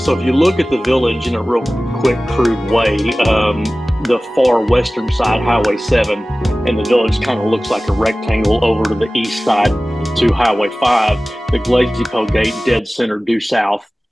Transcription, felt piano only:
0.00 1.59 F3 medium
0.00 1.60 G#3 medium
0.00 1.61 C4 medium
0.00 1.63 D#4 medium
0.00 1.64 F4 medium
1.61 3.20 C#3 medium
1.61 3.21 G#3 medium
1.66 3.22 A#3 medium
1.66 2.06 C4 medium
1.70 1.75 E4 medium
1.77 2.10 F4 medium
2.29 2.45 A#4 medium
2.45 2.67 G#4 medium
2.69 3.07 F4 medium
3.09 3.47 C#4 medium
3.21 5.19 F#3 medium
3.21 5.20 A#3 medium
3.26 5.21 B3 medium
3.26 5.23 D#4 medium
3.30 3.35 F#4 medium
3.37 5.27 G#4 medium
5.23 6.40 F#3 medium
5.23 6.45 A#3 medium
5.23 6.45 B3 medium
5.23 6.46 D#4 medium
5.28 6.47 G#4 medium
6.41 9.59 F#3 medium
6.41 9.60 A3 medium
6.46 9.61 C4 medium
6.46 9.63 D#4 medium
6.50 9.64 G#4 medium
9.61 12.79 F3 medium
9.61 12.79 B3 medium
9.65 12.79 C#4 medium
9.65 12.79 D#4 medium
9.70 12.79 G#4 medium

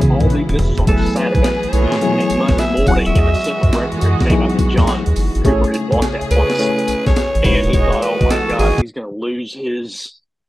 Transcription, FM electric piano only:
0.00 0.89 E3 loud
0.00 0.89 G#3 medium
0.00 0.88 B3 medium
0.00 0.89 C#4 medium
0.00 0.89 F#4 medium
0.00 0.88 G#4 loud
0.87 1.97 F#3 medium
0.87 1.97 A3 medium
0.87 1.97 B3 medium
0.87 1.97 E4 medium
0.87 1.97 G#4 medium
2.01 2.86 F#3 medium
2.01 2.87 A3 medium
2.01 2.86 B3 medium
2.01 2.87 E4 medium
2.01 2.87 G#4 medium
2.87 3.97 F#3 medium
2.87 3.97 B3 medium
2.87 3.97 E4 medium
2.87 3.97 F#4 medium
2.87 3.97 G#4 medium
4.30 5.40 F#3 loud
4.30 5.40 B3 medium
4.30 5.40 D#4 medium
4.30 5.40 E4 medium
4.30 5.40 G#4 loud
5.45 6.54 A3 medium
5.45 6.54 C#4 medium
5.45 6.55 E4 medium
5.45 6.55 G#4 medium
5.45 6.55 C#5 loud
6.59 7.44 A3 medium
6.59 7.45 C#4 medium
6.59 7.43 E4 medium
6.59 7.45 G#4 medium
6.59 7.45 C#5 medium
7.44 7.53 G3 medium
7.44 8.54 D#4 medium
7.44 8.54 E4 medium
7.44 8.54 F#4 medium
7.44 8.55 B4 medium
7.50 8.57 G#3 medium

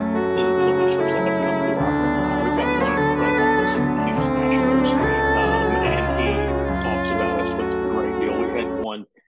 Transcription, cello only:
0.00 0.17 A3 medium
0.16 1.01 F#4 medium
0.99 1.79 E4 medium
1.80 2.61 D4 medium
2.59 2.82 B4 medium
2.81 2.99 C#5 medium
2.97 3.18 A4 medium
3.19 3.40 B4 medium
3.38 3.79 A4 medium
3.77 3.99 B3 medium
3.98 4.17 A3 medium
4.15 5.04 C4 medium
5.02 5.87 A4 medium
5.86 6.27 F4 medium
6.26 6.49 G#4 medium
6.48 6.69 F#4 medium
6.69 7.61 F4 medium
7.59 8.84 F#4 medium

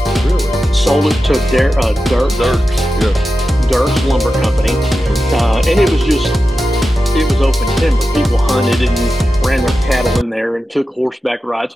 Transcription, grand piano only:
0.06 0.50 G3 medium
0.06 0.50 F4 medium
0.06 0.50 G4 medium
0.06 0.50 A#4 medium
0.06 0.50 G5 medium
0.53 0.85 G3 medium
0.53 0.85 F4 medium
0.53 0.85 G4 medium
0.53 0.85 A#4 medium
0.53 0.85 D5 loud
0.87 1.04 G3 medium
0.87 1.04 F4 medium
0.87 1.04 G4 medium
0.87 1.04 A#4 medium
0.87 1.04 G5 medium
1.25 1.56 F3 medium
1.25 1.56 F4 medium
1.25 1.56 G#4 medium
1.25 1.56 C5 medium
1.25 1.56 D#5 medium
1.58 1.75 F3 medium
1.58 1.75 F4 medium
1.58 1.75 G#4 medium
1.58 1.75 C5 medium
1.58 1.75 D#5 medium
1.96 2.40 F3 medium
1.96 2.40 F4 medium
1.96 2.40 G#4 medium
1.96 2.40 C5 medium
1.96 2.40 G5 medium
2.44 2.75 F3 medium
2.44 2.75 F4 medium
2.44 2.75 G#4 medium
2.44 2.75 C5 medium
2.44 2.75 D#5 loud
2.77 2.94 F3 medium
2.77 2.94 F4 medium
2.77 2.94 G#4 medium
2.77 2.94 C5 medium
2.77 2.94 G5 medium
3.15 3.46 F3 medium
3.15 3.46 F4 medium
3.15 3.46 G#4 medium
3.15 3.46 C5 medium
3.15 3.46 D#5 medium
3.49 3.65 C3 medium
3.49 3.65 D#4 medium
3.49 3.65 G4 medium
3.49 3.65 A#4 medium
3.49 3.65 C5 medium
3.87 4.31 C3 medium
3.87 4.31 D#4 medium
3.87 4.31 G4 medium
3.87 4.31 A#4 medium
3.87 4.31 D#5 medium
4.34 4.66 C3 medium
4.34 4.66 D#4 medium
4.34 4.66 G4 medium
4.34 4.66 A#4 medium
4.34 4.66 C5 loud
4.68 4.85 C3 medium
4.68 4.85 D#4 medium
4.68 4.85 G4 medium
4.68 4.85 A#4 medium
4.68 4.85 D#5 medium
5.06 5.37 C3 medium
5.06 5.37 D#4 medium
5.06 5.37 G4 medium
5.06 5.37 A#4 medium
5.06 5.37 C5 medium
5.39 5.56 A#2 medium
5.39 5.56 D4 medium
5.39 5.56 G#4 medium
5.39 5.56 A#4 medium
5.39 5.56 C5 medium
5.77 6.21 A#2 medium
5.77 6.21 D4 medium
5.77 6.21 G#4 medium
5.77 6.21 A#4 medium
5.77 6.21 F5 medium
6.25 6.56 A#2 medium
6.25 6.56 D4 medium
6.25 6.56 G#4 medium
6.25 6.56 A#4 medium
6.25 6.56 C5 loud
6.58 6.75 A#2 medium
6.58 6.75 D4 medium
6.58 6.75 G#4 medium
6.58 6.75 A#4 medium
6.58 6.75 F5 medium
6.96 7.27 G3 medium
6.96 7.27 F4 medium
6.96 7.27 G4 medium
6.96 7.27 A#4 medium
6.96 7.27 D5 medium
7.30 7.46 G3 medium
7.30 7.46 F4 medium
7.30 7.46 G4 medium
7.30 7.46 A#4 medium
7.30 7.46 D5 medium
7.67 8.12 G3 medium
7.67 8.12 F4 medium
7.67 8.12 G4 medium
7.67 8.12 A#4 medium
7.67 8.12 G5 medium
8.15 8.47 G3 medium
8.15 8.47 F4 medium
8.15 8.47 G4 medium
8.15 8.47 A#4 medium
8.15 8.47 D5 medium
8.49 8.66 G3 medium
8.49 8.65 F4 medium
8.49 8.66 G4 medium
8.49 8.65 A#4 medium
8.49 8.66 G5 medium
8.87 9.18 F3 medium
8.87 9.18 F4 medium
8.87 9.18 G#4 medium
8.87 9.18 C5 medium
8.87 9.18 D#5 medium
9.20 9.37 F3 medium
9.20 9.37 F4 medium
9.20 9.37 G#4 medium
9.20 9.37 C5 medium
9.20 9.37 D#5 medium
9.58 10.02 F3 medium
9.58 10.02 F4 medium
9.58 10.02 G#4 medium
9.58 10.02 C5 medium
9.58 10.02 G5 medium
10.06 10.21 F3 medium
10.06 10.21 F4 medium
10.06 10.21 G#4 medium
10.06 10.21 C5 medium
10.06 10.21 D#5 loud

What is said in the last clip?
Really? Sold it to Der, uh, Dierks. Dierks, yeah. Dierks Lumber Company. Mm-hmm. Uh, and it was just, it was open timber. People hunted and ran their cattle in there and took horseback rides.